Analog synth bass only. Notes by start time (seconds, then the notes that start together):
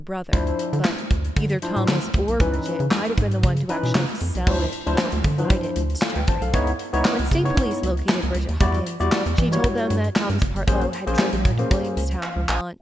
0.33 D2
0.73 D3
1.11 D2
1.37 D3
1.76 A2
1.89 D3
2.14 D2
2.28 B1
2.40 C#2
2.80 C#3
3.18 G#2
3.44 C#3
3.83 B2
3.95 C#3
4.21 F2
4.35 B1
4.47 D2
4.87 D2
5.13 D2
5.24 D3
5.76 D2
6.16 D2
6.28 A1
6.41 B1
6.54 C#2
6.94 C#2
7.19 C#2
7.32 C#3
7.83 C#2
8.23 C#2
8.35 C#2
8.49 D#2
8.61 E2
9.00 E2
9.26 E2
9.38 E3
9.90 G2
10.29 G2
10.42 F#1
10.55 G1
10.68 A#1
11.07 A#1
11.33 A#1
11.45 A#2
11.97 C#2
12.36 C#2
12.49 A#1